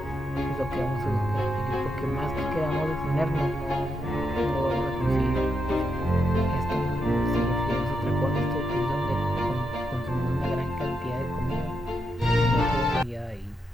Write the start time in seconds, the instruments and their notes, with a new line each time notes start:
Already playing: harp C#3 C#4 F4
0.00 double bass section C#2, cello section C#3, clarinet F4, harp G#4, oboe C#5, flute section G#5
0.36 french horn section G#3 F4, viola section C#4, violin section F4 G#4
0.71 french horn section G#3 F4, viola section C#4, violin section F4 G#4
0.85 harp G#2
0.90 harp C4
0.95 harp F#4
0.99 harp G#4
1.03 double bass section G#1, cello section G#2, clarinet F#4, oboe C5
1.36 viola section C4, french horn section C4 F#4, violin section F#4 G#4
1.70 viola section C4, french horn section C4 F#4, violin section F#4 G#4
1.85 harp C#3
1.90 harp C#4
1.95 harp F4
1.99 harp G#4, oboe C#5
2.03 double bass section C#2, cello section C#3, clarinet F4, flute section G#5
2.35 french horn section G#3 F4, viola section C#4, violin section F4 G#4
2.70 french horn section G#3 F4, viola section C#4, violin section F4 G#4
3.03 double bass section C#2, cello section C#3
3.35 french horn section G#3 F4, viola section C#4, violin section F4 G#4
3.69 french horn section G#3 F4, viola section C#4, violin section F4 G#4
3.85 harp D3
3.89 harp A#3
3.94 harp F4
3.99 clarinet F4, harp A#4
4.03 double bass section D2, cello section D3, oboe D5, flute section A#5
4.35 viola section A#3, french horn section A#3 F4, violin section F4 A#4
4.69 viola section A#3, french horn section A#3 F4, violin section F4 A#4
4.85 harp C3
4.89 harp C4
4.94 harp D#4
4.98 double bass section C2, harp G4, oboe C5, flute section G5
5.02 cello section C3, clarinet D#4
5.34 french horn section G3 D#4, viola section G3, violin section D#4 C5
5.69 viola section G3, french horn section G3 D#4, violin section D#4 C5
5.84 harp F2
5.88 harp C4
5.93 harp F4
5.97 harp A4, flute section A5
6.01 double bass section F1, timpani F2, cello section F2, clarinet F4
6.34 french horn section A3 C4, viola section A3, violin section F4 C5
6.69 viola section A3, french horn section A3 C4, violin section F4 C5
6.84 harp A#2
6.88 harp D4
6.93 harp F4
6.97 harp A#4
7.01 double bass section A#1, cello section A#2, oboe D5, flute section A#5
7.34 viola section A#3, french horn section A#3 D4, violin section F4 D5
7.69 viola section A#3, french horn section A#3 D4, violin section F4 D5
7.84 harp G2
7.88 harp D4
7.93 harp F4
7.97 harp A#4
8.01 double bass section G1, cello section G2, clarinet F4, oboe D5, flute section A#5
8.35 viola section A#3, french horn section A#3 F4, violin section F4 D5
8.69 viola section A#3, french horn section A#3 F4, violin section F4 D5
9.03 double bass section G1, cello section G2
9.36 viola section A#3, french horn section A#3 F4, violin section F4 D5
9.73 viola section A#3, french horn section A#3 F4, violin section F4 D5
9.90 harp F2 A3
9.99 harp F4
10.04 timpani F2, clarinet F4, harp C5, flute section A5
10.08 double bass section F1, cello section F2, oboe C5
10.43 viola section A3, french horn section A3 F4, violin section F4 F5
10.79 viola section A3, french horn section A3 F4, violin section F4 F5
11.15 double bass section F1, cello section F2
11.50 viola section A3, french horn section A3 F4, violin section F4 F5
11.86 viola section A3, french horn section A3 F4, violin section F4 F5
12.21 double bass section A#1, cello section A#2, harp A#2, timpani A#2, clarinet D4, violin section A#4 A#5, trumpet A#4, flute section F6, concert bass drum, crash
12.39 harp F3
12.57 viola section F3 D4, harp A#3, french horn section A#3 D4, oboe F4, trumpet A4, violin section A4 A5
12.76 harp F4
12.93 viola section F3 D4, harp A#3, french horn section A#3 D4, violin section G4 G5, trumpet G4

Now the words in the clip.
es lo que vamos a buscar. Y porque más que queramos detenernos, no, no lo vamos a conseguir. A esto se refiere a los atracones, esto es donde consumimos una gran cantidad de comida y no ya y